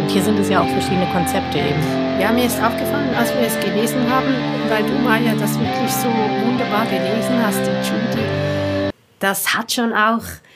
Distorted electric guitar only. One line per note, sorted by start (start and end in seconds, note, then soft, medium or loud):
0.00 0.60 G2 medium
0.00 0.60 D3 medium
0.00 0.59 G3 medium
0.61 1.53 F2 loud
0.61 1.54 C3 loud
0.61 1.54 F3 loud
1.54 3.12 F2 medium
1.54 3.11 C3 medium
1.54 3.10 F3 medium
3.12 4.05 D3 loud
3.12 4.06 A3 loud
3.12 4.06 D4 loud
4.07 5.63 D3 medium
4.07 5.63 A3 medium
4.07 5.62 D4 medium
5.64 6.56 C3 medium
5.64 6.58 G3 loud
5.64 6.56 C4 loud
6.57 8.14 C3 medium
6.57 8.13 G3 medium
6.57 8.12 C4 medium
8.14 8.90 G2 medium
8.14 8.90 D3 loud
8.14 8.90 G3 loud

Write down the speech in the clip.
Und hier sind es ja auch verschiedene Konzepte eben. Ja, mir ist aufgefallen, als wir es gelesen haben, weil du, Maya, das wirklich so wunderbar gelesen hast, die Judy, das hat schon auch